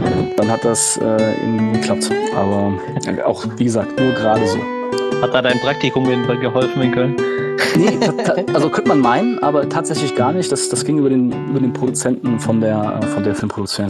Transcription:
0.05 D2 F#4
0.42 A4
0.63 D3
1.01 D4
1.19 A2 A4
1.58 A3
1.74 D3 F#4
2.11 A4
2.32 D2 F#4
2.88 D3
3.44 A2
3.82 D4
3.97 E2 C5
4.36 F#2 A#4
4.54 G2 B3 B4
4.92 G4
5.11 D3 G4
5.50 A4
5.68 D3
6.05 G4
6.24 D3
6.62 F4
6.82 G2 B3
7.18 G4
7.38 D3
7.76 B3
7.93 D3
8.48 D3 F4
8.86 G4
9.03 D2 F#4
9.43 D4
9.63 D3
9.96 F#4
10.18 A2
10.77 D3
11.31 D2 D3
11.87 D3
12.26 D3
12.45 A2
12.83 D3
13.01 D3 D4

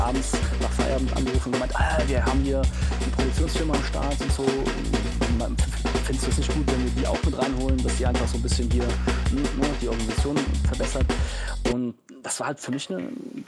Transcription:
Already playing: G1 E4 G4 A4 D5
0.05 snare, tambourine
0.14 snare, closed hi-hat
0.23 closed hi-hat, tambourine
0.33 snare, closed hi-hat
0.42 B1, kick, closed hi-hat, tambourine
0.52 snare
0.60 snare, closed hi-hat, tambourine
0.79 snare, closed hi-hat, tambourine
0.89 snare
0.98 closed hi-hat, tambourine
1.06 snare
1.16 closed hi-hat, tambourine
1.25 snare, closed hi-hat
1.34 kick, closed hi-hat, tambourine
1.44 snare
1.53 snare, closed hi-hat, tambourine
1.62 F#1
1.71 closed hi-hat, tambourine
1.80 kick
1.90 B1, closed hi-hat, tambourine
1.98 snare, closed hi-hat
2.08 closed hi-hat, tambourine
2.17 B1, kick
2.26 snare, closed hi-hat, tambourine
2.36 kick, snare
2.44 closed hi-hat, tambourine
2.63 kick, closed hi-hat, tambourine
2.73 closed hi-hat
2.81 kick, closed hi-hat, tambourine
2.91 snare
3.00 snare, closed hi-hat, tambourine
3.19 B1, snare, closed hi-hat, tambourine
3.27 snare
3.37 A1, kick, closed hi-hat, tambourine
3.46 snare
3.55 snare, closed hi-hat, tambourine
3.73 snare, closed hi-hat, tambourine
3.83 snare
3.92 closed hi-hat, tambourine
4.01 snare
4.11 closed hi-hat, tambourine
4.20 snare, closed hi-hat
4.29 kick, snare, closed hi-hat, tambourine
4.39 snare, tambourine
4.42 snare, tambourine
4.47 snare, closed hi-hat, tambourine
4.57 E1
4.65 snare, closed hi-hat, tambourine
4.76 snare
4.84 A1, closed hi-hat, tambourine
4.93 snare, closed hi-hat
5.03 snare, tambourine
5.12 A1, closed hi-hat
5.21 snare, closed hi-hat, tambourine
5.30 kick, snare
5.40 closed hi-hat, tambourine
5.58 kick, closed hi-hat, tambourine
5.68 closed hi-hat
5.76 closed hi-hat, tambourine
5.85 snare
5.94 A1, snare, closed hi-hat, tambourine
6.04 closed hi-hat
6.13 closed hi-hat, tambourine
6.22 snare
6.31 B1, kick, closed hi-hat, tambourine
6.41 snare
6.49 snare, closed hi-hat, tambourine
6.68 snare, closed hi-hat, tambourine
6.77 snare
6.87 closed hi-hat, tambourine
6.96 snare
7.05 closed hi-hat, tambourine
7.13 snare, closed hi-hat
7.23 kick, closed hi-hat, tambourine
7.33 snare
7.41 snare, closed hi-hat, tambourine
7.51 F#1
7.60 closed hi-hat, tambourine
7.69 kick
7.78 B1, closed hi-hat, tambourine
7.87 snare, closed hi-hat
7.97 closed hi-hat, tambourine
8.06 B1, kick
8.14 snare, closed hi-hat, tambourine
8.24 kick, snare
8.34 closed hi-hat, tambourine
8.52 kick, closed hi-hat, tambourine
8.62 closed hi-hat
8.71 kick, closed hi-hat, tambourine
8.80 snare
8.88 snare, closed hi-hat, tambourine
9.07 B1, snare, closed hi-hat, tambourine
9.17 snare
9.25 F#1, kick, closed hi-hat, tambourine
9.36 snare
9.44 snare, closed hi-hat, tambourine
9.62 snare, closed hi-hat, tambourine
9.72 snare
9.81 closed hi-hat, tambourine
9.91 snare
9.99 closed hi-hat, tambourine
10.09 snare, closed hi-hat
10.18 kick, snare, closed hi-hat, tambourine
10.28 snare
10.36 snare, closed hi-hat, tambourine
10.46 C#2
10.54 closed hi-hat, tambourine
10.65 kick
10.73 F#1, closed hi-hat, tambourine
10.82 snare, closed hi-hat
10.91 closed hi-hat, tambourine
11.01 F#1, kick
11.09 snare, closed hi-hat, tambourine
11.19 kick, snare
11.28 closed hi-hat, tambourine
11.47 tambourine
11.56 closed hi-hat
11.65 snare, closed hi-hat, tambourine
11.70 snare

